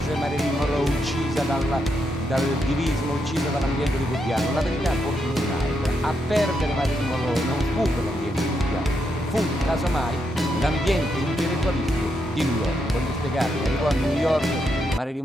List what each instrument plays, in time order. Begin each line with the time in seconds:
Already playing: picked electric bass E1, overdriven electric guitar E2 B2
0.16 electric slide guitar G5
0.37 picked electric bass E1, overdriven electric guitar E2 C#3, electric slide guitar E5, snare, open hi-hat
0.53 electric slide guitar D5
0.62 overdriven electric guitar E2 C#3, electric slide guitar B4, kick
0.76 electric slide guitar G4
0.86 picked electric bass E1, overdriven electric guitar E2 D3, kick, open hi-hat
0.91 electric slide guitar E4
1.10 picked electric bass E1
1.14 electric slide guitar E4
1.35 picked electric bass E1, overdriven electric guitar E2 C#3, snare, open hi-hat
1.61 picked electric bass E1, overdriven electric guitar E2 C#3, kick
1.85 picked electric bass E1, overdriven electric guitar E2 B2, kick, open hi-hat
2.11 picked electric bass E1
2.34 picked electric bass E1, overdriven electric guitar E2 C#3, snare, open hi-hat
2.61 picked electric bass E1, overdriven electric guitar E2 C#3, kick
2.84 picked electric bass G#1, overdriven electric guitar E2 D3, kick, open hi-hat
3.10 picked electric bass E1
3.34 picked electric bass E1, overdriven electric guitar E2 C#3, snare, open hi-hat
3.61 picked electric bass E1, overdriven electric guitar E2 C#3, kick
3.85 picked electric bass E1, overdriven electric guitar E2 B2, kick, open hi-hat
4.15 electric slide guitar G5
4.36 picked electric bass E1, overdriven electric guitar E2 C#3, electric slide guitar E5, snare, open hi-hat
4.54 electric slide guitar D5
4.61 overdriven electric guitar E2 C#3, electric slide guitar B4, kick
4.80 electric slide guitar G4
4.85 picked electric bass E1, overdriven electric guitar E2 D3, kick, open hi-hat
4.90 electric slide guitar E4
5.09 picked electric bass E1
5.17 electric slide guitar G#4
5.35 picked electric bass E1, overdriven electric guitar E2 C#3, snare, open hi-hat
5.60 picked electric bass E1, overdriven electric guitar E2 C#3, kick
5.85 picked electric bass E1, overdriven electric guitar E2 B2, kick, open hi-hat
6.09 picked electric bass E1
6.35 picked electric bass E1, overdriven electric guitar E2 C#3, electric slide guitar B5, snare, open hi-hat
6.60 picked electric bass E1, overdriven electric guitar E2 C#3, electric slide guitar G5, kick
6.76 electric slide guitar E5
6.84 picked electric bass G#1, overdriven electric guitar E2 D3, electric slide guitar D5, kick, open hi-hat
7.00 electric slide guitar B4
7.08 picked electric bass E1
7.13 electric slide guitar G4
7.27 electric slide guitar E4
7.33 picked electric bass E1, overdriven electric guitar E2 C#3, snare, open hi-hat
7.38 electric slide guitar E4
7.60 picked electric bass E1, overdriven electric guitar E2 C#3, kick
7.85 picked electric bass E1, overdriven electric guitar E2 B2, kick, open hi-hat
8.34 picked electric bass E1, overdriven electric guitar E2 C#3, snare, open hi-hat
8.60 overdriven electric guitar E2 C#3, kick
8.85 picked electric bass E1, overdriven electric guitar E2 D3, kick, open hi-hat
9.07 picked electric bass E1
9.34 picked electric bass E1, overdriven electric guitar E2 C#3, snare, open hi-hat
9.59 picked electric bass E1, overdriven electric guitar E2 C#3, kick
9.84 picked electric bass E1, overdriven electric guitar E2 B2, kick, open hi-hat
10.09 picked electric bass E1
10.35 picked electric bass E1, overdriven electric guitar E2 C#3, electric slide guitar B5, snare, open hi-hat
10.61 picked electric bass E1, overdriven electric guitar E2 C#3, electric slide guitar G5, kick
10.75 electric slide guitar E5
10.87 picked electric bass G#1, overdriven electric guitar E2 D3, electric slide guitar D5, kick, open hi-hat
11.01 electric slide guitar B4
11.12 picked electric bass E1, electric slide guitar G4
11.26 electric slide guitar E4
11.37 picked electric bass E1, overdriven electric guitar E2 C#3, electric slide guitar E4, snare, open hi-hat
11.63 picked electric bass E1, overdriven electric guitar E2 C#3, kick
11.88 picked electric bass E1, overdriven electric guitar E2 B2, kick, open hi-hat
12.39 picked electric bass E1, overdriven electric guitar E2 C#3, snare, open hi-hat
12.65 overdriven electric guitar E2 C#3, kick
12.90 picked electric bass E1, overdriven electric guitar E2 D3, kick, open hi-hat
13.15 picked electric bass E1
13.40 picked electric bass E1, overdriven electric guitar E2 C#3, electric slide guitar B4, snare, open hi-hat
13.55 electric slide guitar G4
13.65 picked electric bass E1, overdriven electric guitar E2 C#3, electric slide guitar B4, kick
13.79 electric slide guitar D5
13.90 picked electric bass E1, overdriven electric guitar E2 B2, electric slide guitar B4, kick, open hi-hat
14.04 electric slide guitar D5
14.16 picked electric bass E1, electric slide guitar E5
14.28 electric slide guitar D5
14.40 picked electric bass E1, overdriven electric guitar E2 C#3, electric slide guitar E5, snare, open hi-hat
14.52 electric slide guitar G5
14.66 picked electric bass E1, overdriven electric guitar E2 C#3, electric slide guitar E5, kick
14.81 electric slide guitar G5
14.90 picked electric bass G#1, overdriven electric guitar E2 D3, electric slide guitar B5, kick, open hi-hat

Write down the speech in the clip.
cioè Marilyn Monroe uccisa dalla- dal divismo, uccisa dall'ambiente hollywoodiano, la verità poi è un'altra. A perdere Marilyn Monroe non fu quell'ambiente hollywoodiano, fu casomai l'ambiente intellettualistico di New York. Voglio spiegarmi, arrivò a New York Marilyn